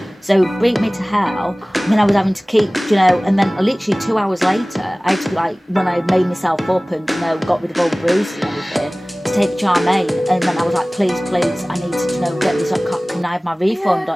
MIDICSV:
0, 0, Header, 1, 7, 480
1, 0, Start_track
1, 0, Key_signature, 2, "minor"
1, 0, Tempo, 666667
1, 545, Time_signature, 4, 2, 24, 8
1, 9521, End_track
2, 0, Start_track
2, 0, Title_t, "Marimba"
2, 0, Program_c, 0, 12
2, 6304, Note_on_c, 0, 74, 110
2, 6384, Note_off_c, 0, 74, 0
2, 6664, Note_on_c, 0, 71, 80
2, 6743, Note_off_c, 0, 71, 0
2, 7025, Note_on_c, 0, 69, 83
2, 7104, Note_off_c, 0, 69, 0
2, 7264, Note_on_c, 0, 71, 78
2, 7343, Note_off_c, 0, 71, 0
2, 7625, Note_on_c, 0, 71, 72
2, 7704, Note_off_c, 0, 71, 0
2, 8225, Note_on_c, 0, 74, 110
2, 8304, Note_off_c, 0, 74, 0
2, 8586, Note_on_c, 0, 71, 77
2, 8665, Note_off_c, 0, 71, 0
2, 8946, Note_on_c, 0, 69, 81
2, 9025, Note_off_c, 0, 69, 0
2, 9185, Note_on_c, 0, 71, 83
2, 9264, Note_off_c, 0, 71, 0
2, 9521, End_track
3, 0, Start_track
3, 0, Title_t, "Synth pluck"
3, 0, Program_c, 1, 84
3, 304, Note_on_c, 1, 54, 80
3, 306, Note_on_c, 1, 59, 68
3, 307, Note_on_c, 1, 62, 72
3, 309, Note_on_c, 1, 71, 85
3, 395, Note_off_c, 1, 54, 0
3, 395, Note_off_c, 1, 59, 0
3, 396, Note_off_c, 1, 62, 0
3, 397, Note_off_c, 1, 71, 0
3, 544, Note_on_c, 1, 54, 92
3, 545, Note_on_c, 1, 59, 81
3, 548, Note_on_c, 1, 62, 83
3, 549, Note_on_c, 1, 71, 101
3, 635, Note_off_c, 1, 54, 0
3, 635, Note_off_c, 1, 59, 0
3, 636, Note_off_c, 1, 62, 0
3, 637, Note_off_c, 1, 71, 0
3, 903, Note_on_c, 1, 54, 79
3, 905, Note_on_c, 1, 59, 68
3, 906, Note_on_c, 1, 62, 71
3, 908, Note_on_c, 1, 71, 86
3, 994, Note_off_c, 1, 54, 0
3, 995, Note_off_c, 1, 59, 0
3, 995, Note_off_c, 1, 62, 0
3, 997, Note_off_c, 1, 71, 0
3, 1262, Note_on_c, 1, 54, 74
3, 1263, Note_on_c, 1, 59, 69
3, 1265, Note_on_c, 1, 62, 71
3, 1266, Note_on_c, 1, 71, 86
3, 1353, Note_off_c, 1, 54, 0
3, 1354, Note_off_c, 1, 59, 0
3, 1355, Note_off_c, 1, 62, 0
3, 1355, Note_off_c, 1, 71, 0
3, 2223, Note_on_c, 1, 54, 79
3, 2224, Note_on_c, 1, 59, 69
3, 2226, Note_on_c, 1, 62, 68
3, 2228, Note_on_c, 1, 71, 85
3, 2314, Note_off_c, 1, 54, 0
3, 2315, Note_off_c, 1, 59, 0
3, 2316, Note_off_c, 1, 62, 0
3, 2316, Note_off_c, 1, 71, 0
3, 2463, Note_on_c, 1, 54, 89
3, 2464, Note_on_c, 1, 61, 85
3, 2466, Note_on_c, 1, 64, 87
3, 2468, Note_on_c, 1, 69, 104
3, 2554, Note_off_c, 1, 54, 0
3, 2554, Note_off_c, 1, 61, 0
3, 2555, Note_off_c, 1, 64, 0
3, 2556, Note_off_c, 1, 69, 0
3, 2824, Note_on_c, 1, 54, 78
3, 2825, Note_on_c, 1, 61, 70
3, 2827, Note_on_c, 1, 64, 71
3, 2828, Note_on_c, 1, 69, 88
3, 2914, Note_off_c, 1, 54, 0
3, 2915, Note_off_c, 1, 61, 0
3, 2916, Note_off_c, 1, 64, 0
3, 2917, Note_off_c, 1, 69, 0
3, 3183, Note_on_c, 1, 54, 76
3, 3185, Note_on_c, 1, 61, 68
3, 3186, Note_on_c, 1, 64, 67
3, 3188, Note_on_c, 1, 69, 88
3, 3274, Note_off_c, 1, 54, 0
3, 3275, Note_off_c, 1, 61, 0
3, 3276, Note_off_c, 1, 64, 0
3, 3277, Note_off_c, 1, 69, 0
3, 4143, Note_on_c, 1, 54, 75
3, 4145, Note_on_c, 1, 61, 70
3, 4146, Note_on_c, 1, 64, 69
3, 4147, Note_on_c, 1, 69, 87
3, 4234, Note_off_c, 1, 54, 0
3, 4235, Note_off_c, 1, 61, 0
3, 4236, Note_off_c, 1, 64, 0
3, 4236, Note_off_c, 1, 69, 0
3, 4383, Note_on_c, 1, 54, 89
3, 4385, Note_on_c, 1, 61, 88
3, 4387, Note_on_c, 1, 64, 84
3, 4387, Note_on_c, 1, 69, 102
3, 4474, Note_off_c, 1, 54, 0
3, 4475, Note_off_c, 1, 61, 0
3, 4476, Note_off_c, 1, 64, 0
3, 4476, Note_off_c, 1, 69, 0
3, 4743, Note_on_c, 1, 54, 76
3, 4745, Note_on_c, 1, 61, 71
3, 4747, Note_on_c, 1, 64, 68
3, 4748, Note_on_c, 1, 69, 87
3, 4834, Note_off_c, 1, 54, 0
3, 4835, Note_off_c, 1, 61, 0
3, 4836, Note_off_c, 1, 64, 0
3, 4836, Note_off_c, 1, 69, 0
3, 5102, Note_on_c, 1, 54, 76
3, 5103, Note_on_c, 1, 61, 73
3, 5106, Note_on_c, 1, 64, 68
3, 5107, Note_on_c, 1, 69, 82
3, 5194, Note_off_c, 1, 54, 0
3, 5194, Note_off_c, 1, 61, 0
3, 5195, Note_off_c, 1, 64, 0
3, 5196, Note_off_c, 1, 69, 0
3, 6062, Note_on_c, 1, 54, 79
3, 6063, Note_on_c, 1, 61, 72
3, 6065, Note_on_c, 1, 64, 66
3, 6066, Note_on_c, 1, 69, 86
3, 6154, Note_off_c, 1, 54, 0
3, 6154, Note_off_c, 1, 61, 0
3, 6155, Note_off_c, 1, 64, 0
3, 6155, Note_off_c, 1, 69, 0
3, 6304, Note_on_c, 1, 54, 91
3, 6304, Note_on_c, 1, 59, 91
3, 6306, Note_on_c, 1, 62, 84
3, 6307, Note_on_c, 1, 71, 101
3, 6394, Note_off_c, 1, 54, 0
3, 6395, Note_off_c, 1, 59, 0
3, 6395, Note_off_c, 1, 62, 0
3, 6396, Note_off_c, 1, 71, 0
3, 6663, Note_on_c, 1, 54, 79
3, 6664, Note_on_c, 1, 59, 76
3, 6666, Note_on_c, 1, 62, 73
3, 6667, Note_on_c, 1, 71, 90
3, 6754, Note_off_c, 1, 54, 0
3, 6755, Note_off_c, 1, 59, 0
3, 6755, Note_off_c, 1, 62, 0
3, 6756, Note_off_c, 1, 71, 0
3, 7024, Note_on_c, 1, 54, 76
3, 7025, Note_on_c, 1, 59, 70
3, 7027, Note_on_c, 1, 62, 71
3, 7028, Note_on_c, 1, 71, 86
3, 7115, Note_off_c, 1, 54, 0
3, 7115, Note_off_c, 1, 59, 0
3, 7116, Note_off_c, 1, 62, 0
3, 7117, Note_off_c, 1, 71, 0
3, 7984, Note_on_c, 1, 54, 79
3, 7985, Note_on_c, 1, 59, 70
3, 7986, Note_on_c, 1, 62, 72
3, 7987, Note_on_c, 1, 71, 90
3, 8075, Note_off_c, 1, 54, 0
3, 8075, Note_off_c, 1, 59, 0
3, 8076, Note_off_c, 1, 62, 0
3, 8076, Note_off_c, 1, 71, 0
3, 8224, Note_on_c, 1, 54, 95
3, 8225, Note_on_c, 1, 59, 90
3, 8227, Note_on_c, 1, 62, 88
3, 8228, Note_on_c, 1, 71, 103
3, 8314, Note_off_c, 1, 54, 0
3, 8315, Note_off_c, 1, 59, 0
3, 8316, Note_off_c, 1, 62, 0
3, 8317, Note_off_c, 1, 71, 0
3, 8584, Note_on_c, 1, 54, 80
3, 8585, Note_on_c, 1, 59, 75
3, 8586, Note_on_c, 1, 62, 73
3, 8588, Note_on_c, 1, 71, 85
3, 8674, Note_off_c, 1, 54, 0
3, 8675, Note_off_c, 1, 59, 0
3, 8675, Note_off_c, 1, 62, 0
3, 8677, Note_off_c, 1, 71, 0
3, 8944, Note_on_c, 1, 54, 77
3, 8946, Note_on_c, 1, 59, 72
3, 8947, Note_on_c, 1, 62, 71
3, 8949, Note_on_c, 1, 71, 84
3, 9034, Note_off_c, 1, 54, 0
3, 9035, Note_off_c, 1, 59, 0
3, 9036, Note_off_c, 1, 62, 0
3, 9037, Note_off_c, 1, 71, 0
3, 9521, End_track
4, 0, Start_track
4, 0, Title_t, "Analog synth pad"
4, 0, Program_c, 2, 89
4, 6307, Note_on_c, 2, 50, 87
4, 6307, Note_on_c, 2, 59, 76
4, 6309, Note_on_c, 2, 66, 99
4, 9521, Note_off_c, 2, 50, 0
4, 9521, Note_off_c, 2, 59, 0
4, 9521, Note_off_c, 2, 66, 0
4, 9521, End_track
5, 0, Start_track
5, 0, Title_t, "Sub bass"
5, 0, Program_c, 3, 38
5, 305, Note_on_c, 3, 35, 87
5, 509, Note_off_c, 3, 35, 0
5, 546, Note_on_c, 3, 35, 107
5, 851, Note_off_c, 3, 35, 0
5, 905, Note_on_c, 3, 35, 87
5, 1109, Note_off_c, 3, 35, 0
5, 1265, Note_on_c, 3, 38, 107
5, 1367, Note_off_c, 3, 38, 0
5, 2223, Note_on_c, 3, 35, 94
5, 2428, Note_off_c, 3, 35, 0
5, 2464, Note_on_c, 3, 30, 107
5, 2770, Note_off_c, 3, 30, 0
5, 2822, Note_on_c, 3, 30, 86
5, 3027, Note_off_c, 3, 30, 0
5, 3185, Note_on_c, 3, 31, 102
5, 3287, Note_off_c, 3, 31, 0
5, 4144, Note_on_c, 3, 30, 92
5, 4348, Note_off_c, 3, 30, 0
5, 4384, Note_on_c, 3, 30, 105
5, 4690, Note_off_c, 3, 30, 0
5, 4743, Note_on_c, 3, 30, 88
5, 4948, Note_off_c, 3, 30, 0
5, 5105, Note_on_c, 3, 33, 103
5, 5207, Note_off_c, 3, 33, 0
5, 6064, Note_on_c, 3, 30, 89
5, 6268, Note_off_c, 3, 30, 0
5, 6305, Note_on_c, 3, 35, 113
5, 6611, Note_off_c, 3, 35, 0
5, 6663, Note_on_c, 3, 35, 91
5, 6868, Note_off_c, 3, 35, 0
5, 7025, Note_on_c, 3, 37, 102
5, 7127, Note_off_c, 3, 37, 0
5, 7983, Note_on_c, 3, 35, 88
5, 8188, Note_off_c, 3, 35, 0
5, 8224, Note_on_c, 3, 35, 110
5, 8530, Note_off_c, 3, 35, 0
5, 8585, Note_on_c, 3, 35, 89
5, 8789, Note_off_c, 3, 35, 0
5, 8944, Note_on_c, 3, 38, 103
5, 9046, Note_off_c, 3, 38, 0
5, 9521, End_track
6, 0, Start_track
6, 0, Title_t, "Reverse cymbal"
6, 0, Program_c, 4, 119
6, 5345, Note_on_c, 4, 60, 84
6, 6305, Note_off_c, 4, 60, 0
6, 9521, End_track
7, 0, Start_track
7, 0, Title_t, "Drums"
7, 545, Note_on_c, 9, 36, 117
7, 617, Note_off_c, 9, 36, 0
7, 1265, Note_on_c, 9, 38, 115
7, 1337, Note_off_c, 9, 38, 0
7, 1504, Note_on_c, 9, 36, 93
7, 1576, Note_off_c, 9, 36, 0
7, 1867, Note_on_c, 9, 36, 93
7, 1939, Note_off_c, 9, 36, 0
7, 1985, Note_on_c, 9, 38, 119
7, 2057, Note_off_c, 9, 38, 0
7, 2223, Note_on_c, 9, 36, 97
7, 2295, Note_off_c, 9, 36, 0
7, 2464, Note_on_c, 9, 36, 111
7, 2536, Note_off_c, 9, 36, 0
7, 2822, Note_on_c, 9, 36, 91
7, 2894, Note_off_c, 9, 36, 0
7, 3184, Note_on_c, 9, 38, 122
7, 3256, Note_off_c, 9, 38, 0
7, 3423, Note_on_c, 9, 36, 93
7, 3495, Note_off_c, 9, 36, 0
7, 3665, Note_on_c, 9, 38, 107
7, 3737, Note_off_c, 9, 38, 0
7, 3786, Note_on_c, 9, 36, 87
7, 3858, Note_off_c, 9, 36, 0
7, 4384, Note_on_c, 9, 36, 115
7, 4456, Note_off_c, 9, 36, 0
7, 4742, Note_on_c, 9, 36, 91
7, 4814, Note_off_c, 9, 36, 0
7, 5105, Note_on_c, 9, 38, 118
7, 5177, Note_off_c, 9, 38, 0
7, 5343, Note_on_c, 9, 36, 95
7, 5415, Note_off_c, 9, 36, 0
7, 5586, Note_on_c, 9, 38, 65
7, 5658, Note_off_c, 9, 38, 0
7, 5707, Note_on_c, 9, 36, 94
7, 5779, Note_off_c, 9, 36, 0
7, 5824, Note_on_c, 9, 37, 98
7, 5824, Note_on_c, 9, 38, 122
7, 5896, Note_off_c, 9, 37, 0
7, 5896, Note_off_c, 9, 38, 0
7, 6064, Note_on_c, 9, 36, 93
7, 6136, Note_off_c, 9, 36, 0
7, 6304, Note_on_c, 9, 82, 79
7, 6305, Note_on_c, 9, 36, 119
7, 6306, Note_on_c, 9, 42, 71
7, 6376, Note_off_c, 9, 82, 0
7, 6377, Note_off_c, 9, 36, 0
7, 6378, Note_off_c, 9, 42, 0
7, 6424, Note_on_c, 9, 82, 56
7, 6425, Note_on_c, 9, 42, 58
7, 6496, Note_off_c, 9, 82, 0
7, 6497, Note_off_c, 9, 42, 0
7, 6545, Note_on_c, 9, 42, 84
7, 6546, Note_on_c, 9, 82, 56
7, 6617, Note_off_c, 9, 42, 0
7, 6618, Note_off_c, 9, 82, 0
7, 6663, Note_on_c, 9, 36, 90
7, 6666, Note_on_c, 9, 82, 79
7, 6735, Note_off_c, 9, 36, 0
7, 6738, Note_off_c, 9, 82, 0
7, 6785, Note_on_c, 9, 42, 67
7, 6787, Note_on_c, 9, 82, 75
7, 6857, Note_off_c, 9, 42, 0
7, 6859, Note_off_c, 9, 82, 0
7, 6906, Note_on_c, 9, 42, 52
7, 6907, Note_on_c, 9, 82, 54
7, 6978, Note_off_c, 9, 42, 0
7, 6979, Note_off_c, 9, 82, 0
7, 7021, Note_on_c, 9, 82, 55
7, 7025, Note_on_c, 9, 38, 127
7, 7025, Note_on_c, 9, 42, 77
7, 7093, Note_off_c, 9, 82, 0
7, 7097, Note_off_c, 9, 38, 0
7, 7097, Note_off_c, 9, 42, 0
7, 7145, Note_on_c, 9, 82, 74
7, 7217, Note_off_c, 9, 82, 0
7, 7263, Note_on_c, 9, 42, 80
7, 7263, Note_on_c, 9, 82, 65
7, 7264, Note_on_c, 9, 36, 98
7, 7335, Note_off_c, 9, 42, 0
7, 7335, Note_off_c, 9, 82, 0
7, 7336, Note_off_c, 9, 36, 0
7, 7385, Note_on_c, 9, 82, 51
7, 7387, Note_on_c, 9, 42, 50
7, 7457, Note_off_c, 9, 82, 0
7, 7459, Note_off_c, 9, 42, 0
7, 7504, Note_on_c, 9, 42, 85
7, 7506, Note_on_c, 9, 38, 116
7, 7509, Note_on_c, 9, 82, 52
7, 7576, Note_off_c, 9, 42, 0
7, 7578, Note_off_c, 9, 38, 0
7, 7581, Note_off_c, 9, 82, 0
7, 7625, Note_on_c, 9, 82, 80
7, 7627, Note_on_c, 9, 36, 94
7, 7697, Note_off_c, 9, 82, 0
7, 7699, Note_off_c, 9, 36, 0
7, 7745, Note_on_c, 9, 82, 79
7, 7746, Note_on_c, 9, 42, 87
7, 7817, Note_off_c, 9, 82, 0
7, 7818, Note_off_c, 9, 42, 0
7, 7867, Note_on_c, 9, 42, 55
7, 7869, Note_on_c, 9, 82, 55
7, 7939, Note_off_c, 9, 42, 0
7, 7941, Note_off_c, 9, 82, 0
7, 7984, Note_on_c, 9, 42, 72
7, 8056, Note_off_c, 9, 42, 0
7, 8106, Note_on_c, 9, 82, 70
7, 8178, Note_off_c, 9, 82, 0
7, 8224, Note_on_c, 9, 36, 122
7, 8225, Note_on_c, 9, 42, 71
7, 8225, Note_on_c, 9, 82, 77
7, 8296, Note_off_c, 9, 36, 0
7, 8297, Note_off_c, 9, 42, 0
7, 8297, Note_off_c, 9, 82, 0
7, 8345, Note_on_c, 9, 42, 61
7, 8345, Note_on_c, 9, 82, 57
7, 8417, Note_off_c, 9, 42, 0
7, 8417, Note_off_c, 9, 82, 0
7, 8464, Note_on_c, 9, 42, 83
7, 8466, Note_on_c, 9, 82, 58
7, 8536, Note_off_c, 9, 42, 0
7, 8538, Note_off_c, 9, 82, 0
7, 8586, Note_on_c, 9, 82, 73
7, 8658, Note_off_c, 9, 82, 0
7, 8703, Note_on_c, 9, 42, 71
7, 8707, Note_on_c, 9, 82, 74
7, 8775, Note_off_c, 9, 42, 0
7, 8779, Note_off_c, 9, 82, 0
7, 8824, Note_on_c, 9, 42, 54
7, 8828, Note_on_c, 9, 82, 55
7, 8896, Note_off_c, 9, 42, 0
7, 8900, Note_off_c, 9, 82, 0
7, 8941, Note_on_c, 9, 82, 52
7, 8942, Note_on_c, 9, 38, 127
7, 8942, Note_on_c, 9, 42, 80
7, 9013, Note_off_c, 9, 82, 0
7, 9014, Note_off_c, 9, 38, 0
7, 9014, Note_off_c, 9, 42, 0
7, 9064, Note_on_c, 9, 82, 73
7, 9136, Note_off_c, 9, 82, 0
7, 9182, Note_on_c, 9, 42, 79
7, 9182, Note_on_c, 9, 82, 67
7, 9183, Note_on_c, 9, 36, 97
7, 9254, Note_off_c, 9, 42, 0
7, 9254, Note_off_c, 9, 82, 0
7, 9255, Note_off_c, 9, 36, 0
7, 9303, Note_on_c, 9, 82, 50
7, 9304, Note_on_c, 9, 42, 52
7, 9375, Note_off_c, 9, 82, 0
7, 9376, Note_off_c, 9, 42, 0
7, 9422, Note_on_c, 9, 42, 85
7, 9427, Note_on_c, 9, 65, 72
7, 9427, Note_on_c, 9, 82, 51
7, 9494, Note_off_c, 9, 42, 0
7, 9499, Note_off_c, 9, 65, 0
7, 9499, Note_off_c, 9, 82, 0
7, 9521, End_track
0, 0, End_of_file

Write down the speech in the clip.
So beat me to hell. And then I was having to keep, you know, and then literally two hours later, I had to like when I made myself up and you know got rid of all the bruises and everything to take the chow mein, and then I was like, please, please, I need to, you know, get this. Can can I have my refund?